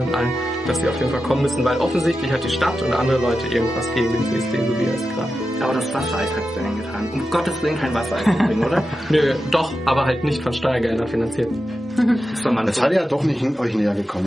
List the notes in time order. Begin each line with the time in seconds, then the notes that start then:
Already playing: E2 B3 E4 E5
0.05 E4 F#4 B4
0.34 A4
0.63 E2 E4 G#4 E5
0.94 D4
1.10 C4
1.23 B3 D4 B4
1.53 B4
1.82 E4 G#4
2.12 E4
2.27 G#4
2.42 E2 E4 G4 B4
2.73 D5
3.00 B2 C5
3.30 B4
3.59 E4 F#4 A4 B4
3.90 B4
4.19 A2 C4 E4 C5
4.51 D5
4.79 C4 C5
5.09 B4
5.37 C4 E4 A4 C5
5.70 D5
5.98 E2 A4 E5
6.31 C5
6.57 B3 G4 B4
6.89 A4
7.19 E4 F#4 B4
7.52 C5
7.82 E2 F#4 B4 D5 G#5
8.44 B3 E4 B4
8.78 A4
9.07 A3 D4 G#4 B4
9.38 C4 C5
9.55 E4
9.70 E2 F#4
10.29 B3 E4
10.88 D4 E4 G4
11.50 A2 C4
12.09 A3 B3